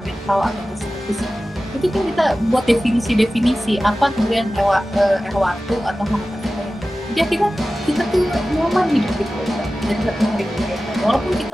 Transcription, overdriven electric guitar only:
0.06 D3 A3 D4
0.25 D3 A3
0.42 D3 A3 D4
0.62 D3 A3
0.81 C3 G3 C4
0.99 C3 G3 C4
1.19 G#2 D#3 G#3
1.36 G#2 D#3
1.56 D3 F#3 A3
1.74 D3 F#3
1.94 D3 F#3 A3
2.15 D3 F#3
2.33 D3 F#3
2.50 D3 F#3 A3
2.69 D3 F#3
2.88 D3 F#3
3.06 D3 F#3 A3
3.25 D3 F#3
3.44 D3 F#3 A3
3.63 D3 F#3
3.81 C3 G3 C4
3.99 C3 G3 C4
4.19 C3 G3 C4
4.37 C3 G3
4.55 D3 A3 D4
4.75 D3 A3
4.93 D3 A3 D4
5.11 D3 A3
5.32 D3 A3
5.50 D3 A3 D4
5.72 D3 A3
5.88 D3 A3
6.07 D3 A3 D4
6.26 D3 A3
6.43 D3 A3 D4
6.64 D3 A3
6.83 C3 G3 C4
7.02 C3 G3 C4
7.18 G#2 D#3 G#3
7.40 G#2 D#3
7.58 D3 A3 D4 F#4
8.88 A3 D4 F#4
8.93 D3
9.08 D3 A3 D4
9.12 F#4
10.39 D3 A3 D4 F#4
10.57 D3 A3 D4
10.61 F#4

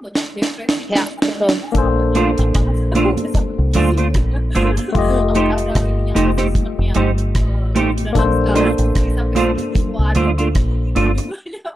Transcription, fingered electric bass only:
1.75 A#1
2.39 A1
2.56 A#1
3.59 C2
3.76 D2
4.15 A#1
4.56 G1
4.95 F1
5.76 G1
6.16 F1
6.79 F1
6.96 G1
7.36 A1
8.16 A#1
8.79 A1
8.96 A#1
9.99 C2
10.16 D2
10.56 A#1
10.96 G1

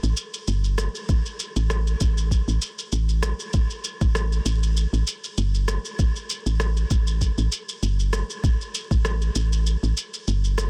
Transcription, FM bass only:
0.03 A1
0.48 G1
1.09 A1
1.56 A1
2.01 A1
2.48 A1
2.93 A1
3.54 A1
4.01 A1
4.46 A1
4.93 A1
5.38 G1
5.99 A1
6.46 A1
6.91 A1
7.38 A1
7.83 G1
8.44 A1
8.91 A1
9.36 A1
9.83 A1
10.28 G1

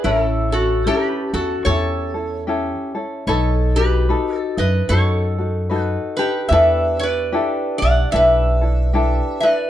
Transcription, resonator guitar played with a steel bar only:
0.04 E4 A#4
0.23 A4
0.52 F#4 A4
0.87 G4 A#4
1.06 B4
1.34 F#4 A4
1.65 A4 C#5
3.27 A4 C#5
3.76 G4 B4
4.37 A4
4.58 B4 D#5
4.89 A4 C#5
5.81 B4
6.17 G4 B4
6.49 B4 E5
6.99 B4 D5
7.78 F#5
7.82 D5
8.12 B4 E5
9.40 B4 D5

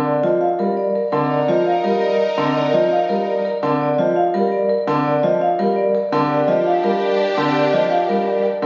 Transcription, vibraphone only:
Already playing: C4
0.24 F4
0.59 A#4
1.13 C4
1.49 F4
1.84 A#4
2.38 C4
2.74 F4
3.09 A#4
3.62 C4
3.98 F4
4.34 A#4
4.88 C4
5.23 F4
5.59 A#4
6.12 C4
6.48 F4
6.84 A#4
7.38 C4
7.73 F4
8.09 A#4
8.62 C4

